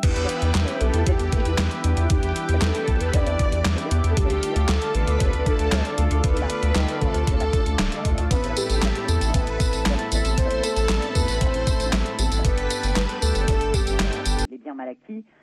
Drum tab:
CC |x---------------|----------------|----------------|----------------|
HH |xxxxxxxxxxxxxxxx|xxxxxxxxxxxxxxxx|xxxxxxxxxxxxxxxx|xxxxxxxxxxxxxxxx|
TB |----------------|----------------|----------------|----------------|
CP |----x-------x---|----x-------x---|----x-------x---|----x-------x---|
SD |----o-------o---|----o-------o---|----o-------o---|----o-------o---|
BD |o-------o-o-----|o-----o-o-o-----|o-------o-o-----|o-----o-o-o---o-|

CC |----------------|----------------|----------------|
HH |xxxxxxxxxxxxxxxx|xxxxxxxxxxxxxxxx|xxxxxxxxxxxxxxxx|
TB |x-xxx-xxx-xxx-xx|x-xxx-xxx-xxx-xx|x-xxx-xxx-xxx-xx|
CP |----x-------x---|----x-------x---|----x-------x---|
SD |----o-------o---|----o-------o---|----o-------o---|
BD |o-------o-o-----|o-----o-o-o-----|o-------o-o-----|